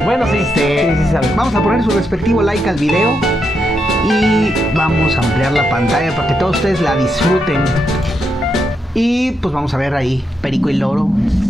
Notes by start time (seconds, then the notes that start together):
Already playing: A4 F5
0.22 D2 D3 A3 C4 F#4 A4 E5, brush sweep, kick
0.56 D3 A3 C4 F#4 A4, snare, hi-hat pedal
0.69 G4 D5
0.76 E5, snare
0.89 C2 D3 A3 C4 F#4 A4 F#5, brush sweep, kick
1.09 E5
1.22 B1 D3 A3 C4 F#4 A4 F#5, snare, hi-hat pedal
1.43 snare
1.55 A1 E3 G3 C#4 E4 A4 A5, brush sweep, kick
1.89 E3 G3 C#4 E4 A4, snare, hi-hat pedal
2.22 E1 E3 G3 C#4 E4 A4, brush sweep, kick
2.55 E3 G3 C#4 E4 A4, snare, hi-hat pedal
2.76 snare
2.88 A1 E3 G3 C#4 E4 A4 C#5 A5, brush sweep, kick
3.22 E3 G3 C#4 E4 A4 F#5, snare, hi-hat pedal
3.42 G4 E5, kick, snare
3.55 E1 E3 G3 C#4 E4 A4 F#5, brush sweep, kick
3.76 C#5 A5
3.88 E3 G3 C#4 E4 A4, snare, hi-hat pedal
4.09 B4 G5, snare
4.21 A1 E3 G3 C#4 E4 A4 F#5, brush sweep, kick
4.42 G4 E5
4.55 E3 G3 C#4 E4 A4, snare, hi-hat pedal
4.76 G4 E5
4.88 E1 E3 G3 C#4 E4 G4 A4 E5, brush sweep, kick
5.21 E3 G3 C#4 E4 A4 F#5, snare, hi-hat pedal
5.42 snare
5.55 G1 D3 F3 B3 D4 G4 A4 F5, brush sweep, kick
5.75 B4 G5
5.87 D3 F3 B3 D4 G4, snare, hi-hat pedal
6.08 A4 F5, snare
6.21 D2 D3 F3 B3 D4 G4, brush sweep, kick
6.53 D3 F3 B3 D4 G4 E5, snare, hi-hat pedal
6.74 F#4 D5, snare
6.87 D2 D3 A3 C4 F#4 A4, brush sweep, kick
7.20 D3 A3 C4 E4 F#4 A4 C5, snare, hi-hat pedal
7.41 F#4 D5
7.54 A1 D3 A3 C4 F#4 A4 F5
7.65 snare
7.75 D5, mid tom
7.87 D3 A3 C4 F#4 A4, snare, hi-hat pedal
8.08 kick, crash
8.21 D2 D3 A3 C4 F#4 A4, brush sweep, kick, snare
8.42 F5
8.54 D3 A3 C4 F#4 A4 D5, kick, snare, hi-hat pedal